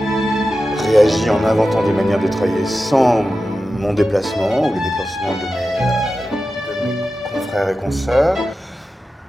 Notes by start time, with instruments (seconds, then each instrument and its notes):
Already playing: cello section C#2
0.00 viola section A3 E4, violin section E4 A4 A5
0.51 cello section D2, viola section A3 D4, violin section F#4 A4 G#5
0.77 viola section C#4, violin section F#5
1.04 cello section E2, viola section E3 B3, violin section E4 G#4 D5
1.31 violin section C#5
1.44 violin section B4
1.57 cello section A2, viola section E3 C#4, violin section E4 A4 B4
2.11 viola section E3 C#4, violin section E4 A4
3.71 double bass section A1, cello section A2
3.97 violin section C#5
4.23 viola section E3 C#4, violin section E4 A4 E5
4.50 violin section F#5
4.63 violin section G#5
4.75 cello section E2, violin section A5
5.01 violin section G#5
5.26 viola section E3 C#4, violin section E4 A4 F#5
5.53 violin section E5
5.78 double bass section B1, cello section B2, violin section G#5
6.05 violin section F#5
6.18 violin section E5
6.30 viola section G#3 B3, violin section D4 D5
6.83 cello section B2
7.34 viola section G#3 B3, violin section D4 D5
7.86 double bass section C#2, cello section C#3
8.11 violin section C#5
8.36 viola section A3 E4, violin section E4 A4 E5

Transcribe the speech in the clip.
réagi en inventant des manières de travailler sans mon déplacement ou le déplacement de mes, de mes confrères et consoeurs.